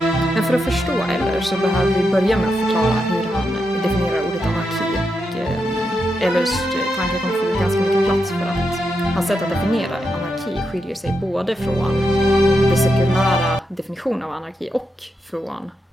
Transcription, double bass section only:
0.14 C2
0.67 C2
1.20 C2
1.75 C2
2.29 B1
2.82 B1
3.35 B1
3.89 B1
4.43 A1
4.95 A1
5.48 F1
6.00 F1
6.53 F1
7.04 F1
7.56 G1
8.07 G1
8.55 F1
9.04 F1
9.54 F1
10.06 F1
10.56 F1
11.07 F1
11.58 E1

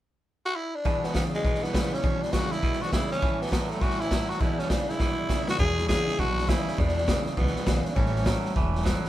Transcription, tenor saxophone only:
0.46 F#4
0.56 E4
0.75 D4
1.05 B3
1.16 B3
1.35 G#3
1.64 B3
1.93 C#4
2.23 D4
2.33 F#4
2.52 E4
2.82 F#4
2.93 E4
3.11 C#4
3.41 B3
3.52 B3
3.70 A3
3.82 F#4
4.01 E4
4.29 F#4
4.41 E4
4.59 C#4
4.69 D4
4.89 E4
5.50 F#4
5.59 G#4
5.88 G#4
6.19 F#4
6.50 E4
6.79 D4
7.38 B3
7.85 D4
7.96 C#4

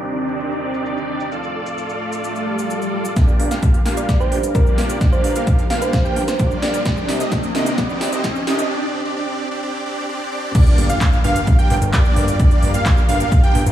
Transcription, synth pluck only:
3.97 D5
4.09 D5
4.20 C5
4.55 A#4
5.13 C5
5.82 C5
6.28 C5
6.63 D5

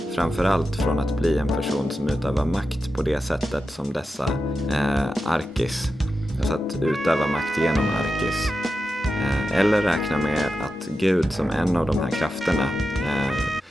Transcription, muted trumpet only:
6.86 C5
6.92 C#5
7.35 B4
7.78 D#5
8.49 B4
9.09 A#4
9.52 A#4
9.97 G#4
12.13 A#4
12.41 A#4
13.02 B4
13.29 D#5

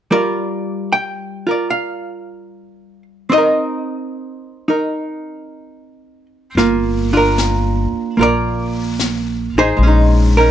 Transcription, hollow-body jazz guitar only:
0.11 G3 F4 A#4 D5
0.93 G5
1.47 F4 A#4
1.51 D5
1.70 F5
3.30 C4 D#5
3.34 D#4 A#4
4.68 D#4 A#4
6.57 A#3 F4
7.13 D4 F4
7.17 A#4
8.17 A#3 F4 A#4
8.23 D5
9.58 D#4 G#4 C5
9.77 G#3
9.83 C#4
9.87 D#4
10.37 C#4 D#4 A#4

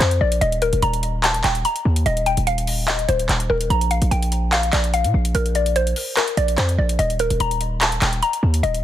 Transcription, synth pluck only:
0.00 C5
0.21 D5
0.41 D#5
0.62 A#4
0.83 A#5
1.24 A5
1.44 G5
1.65 A#5
2.06 D#5
2.26 G5
2.47 F5
2.88 D#5
3.09 C5
3.50 A#4
3.70 A#5
3.91 F5
4.11 G5
4.52 F5
4.73 D5
4.94 F5
5.35 A#4
5.55 D5
5.76 C5
6.17 A#4
6.37 D5
6.58 C5
6.79 D5
6.99 D#5
7.20 A#4
7.40 A#5
7.81 A5
8.02 G5
8.23 A#5
8.63 D#5

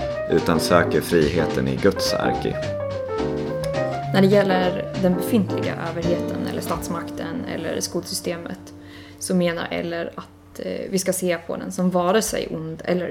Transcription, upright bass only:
0.09 B1
0.37 G1
0.65 G#1
0.93 A#1
1.03 G#1
1.12 E1
1.21 A1
1.49 C2
1.65 muted upright bass stroke
1.77 F2
2.05 D#2
2.33 D2
2.62 G2
2.89 F#2
3.18 D2
3.46 D#2
3.73 C2
4.02 C#2
4.31 D#2
4.50 muted upright bass stroke
4.62 D2
4.94 C2
5.13 muted upright bass stroke
5.26 A1
5.62 F#1
6.01 G1

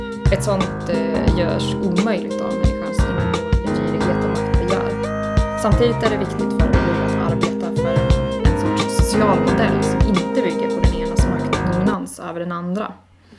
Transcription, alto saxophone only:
Already playing: A#4
2.30 C5
2.98 A#4
3.67 G#4
4.36 A#4
5.05 D#5
7.78 C5
8.40 A4
8.46 A#4
9.15 G#4
9.49 G4
9.83 A#4

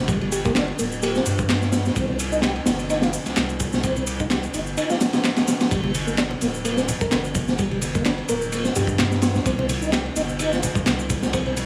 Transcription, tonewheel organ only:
0.09 G3
0.21 G3
0.45 A#3
0.56 D4
0.79 A#3
1.03 A#3
1.15 C4
1.96 C4
2.09 C4
2.32 D#4
2.43 G4
2.66 D#4
2.90 D#4
3.02 F4
3.83 C4
3.96 C4
4.20 D#4
4.31 G4
4.54 D#4
4.77 D#4
4.90 F4
5.71 G3
5.84 G3
6.07 A#3
6.18 D4
6.42 A#3
6.65 A#3
6.77 C4
7.59 G3
7.71 G3
7.95 A#3
8.06 D4
8.29 A#3
8.52 A#3
8.65 C4
9.46 C4
9.59 C4
9.82 D#4
9.93 G4
10.16 D#4
10.39 D#4
10.52 F4
11.33 C4
11.46 C4

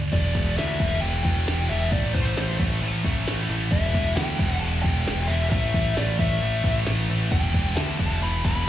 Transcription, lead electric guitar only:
0.13 D5
0.58 E5
1.01 G5
1.24 G5
1.69 E5
1.92 D5
2.14 C5
3.71 E5
4.15 G5
4.61 A5
4.82 G5
5.28 E5
5.50 E5
5.98 D5
6.20 E5
7.32 G5
7.76 A5
8.23 B5
8.46 B5

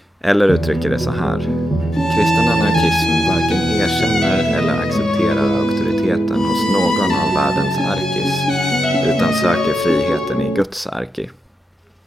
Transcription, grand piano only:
0.49 E2
0.74 B3
0.99 B2
1.24 G#3
1.47 B3
1.71 E2
1.96 C#4
2.22 E3
2.50 A3
2.76 E2
3.01 E4
3.25 B2
3.49 B3
3.74 E4
3.98 B2
4.22 B3
4.47 A3
4.70 B3
4.93 G#2
5.18 E4
5.40 G#3
5.64 B3
5.88 E4
6.11 G#3
6.35 B3
6.59 A3
6.83 B3
7.06 F#2
7.31 F#4
7.55 C#3
7.79 C#4
8.01 F#4
8.24 C#3
8.47 C#4
8.71 B3
8.94 C#4
9.17 A2
9.41 F#4
9.64 A3
9.89 C#4
10.12 F#4
10.35 A3
10.59 C#4

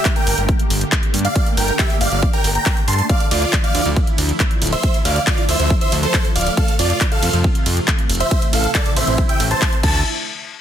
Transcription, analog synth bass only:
0.27 G1
0.38 G1
0.70 G1
1.14 G2
1.57 G1
2.01 G1
2.12 G1
2.44 G1
2.88 G2
3.31 D2
3.75 D2
3.86 D2
4.18 D2
4.62 D1
5.05 D2
5.49 D2
5.59 D2
5.92 D2
6.36 D1
6.79 F2
7.22 F2
7.33 F2
7.66 F2
8.09 F1
8.53 A1
8.96 A1
9.07 A1
9.40 A1
9.83 D2

